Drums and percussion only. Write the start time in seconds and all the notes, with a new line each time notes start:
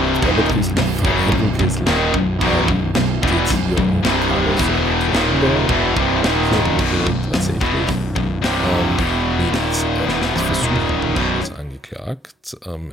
0.22 kick, china
0.50 kick
0.77 snare, china
1.05 kick
1.32 kick, china
1.59 kick
1.87 snare, china
2.14 kick
2.41 kick, china
2.68 kick
2.95 snare, china
3.23 kick
3.50 kick, china
3.78 kick
4.05 snare, china
4.59 kick, china
5.14 snare, china
5.69 kick, china
5.97 kick
6.24 snare, china
6.51 snare
6.65 floor tom
6.79 kick, crash
7.07 kick
7.34 snare, open hi-hat
7.61 kick
7.89 kick, open hi-hat
8.16 kick
8.44 snare, open hi-hat
8.99 kick, open hi-hat
9.54 snare, open hi-hat
10.09 snare
10.22 snare
10.36 high tom
10.49 high tom
10.62 mid tom
10.76 mid tom
10.89 floor tom
11.02 floor tom
11.16 kick, crash